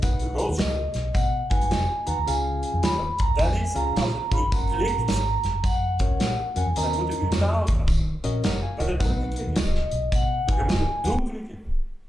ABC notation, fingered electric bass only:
X:1
M:4/4
L:1/16
Q:"Swing" 1/4=107
K:Blyd
V:1 name="Fingered electric bass" clef=bass
B,,,3 D,, C,,2 B,,,2 B,,2 F,,,2 E,,, z D,, =D,, | C,,3 E,, D,,2 C,,2 E,,2 C,,2 A,,, z G,,, =G,,, | F,,,3 A,,, G,,,2 F,,,2 F,,2 C,,2 A,,, z E,, =E,, | D,,3 F,, E,,2 D,,2 D,2 A,,,2 F,,, z C,, ^B,,, |
B,,,3 D,, C,,2 B,,,2 B,,2 F,,,2 E,,, z D,, =D,, |]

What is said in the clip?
de goal scoorde. Dat is, als het niet klikt, dan moet je je taal veranderen. Maar dat moet niet klikken. Je moet het doen klikken.